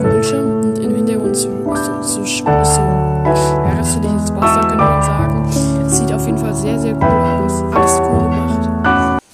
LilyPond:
\new Staff \with { instrumentName = "Grand piano" } { \time 6/8 \key d \major \tempo 4. = 52 << { a'4. r8 <e'' b'' d''' g'''>4 | <a' d'' fis'' a''>4 <b' e'' gis'' b''>4. <e'' a'' cis''' e'''>8 | <d'' g'' b'' d'''>2~ <d'' g'' b'' d'''>8 r8 | <b' e'' g'' b''>4 <cis'' fis'' a'' cis'''>4. <fis'' b'' d''' fis'''>8 | } \\ { a,8 a8 b8 g'8 d'8 b8 | d,8 fis8 <e' fis'>8 e,8 gis8 <e' fis'>8 | d,8 a,8 cis'8 fis'8 e'8 cis'8 | e,8 g8 <e' g'>8 e,8 a8 <cis' fis'>8 | } >> }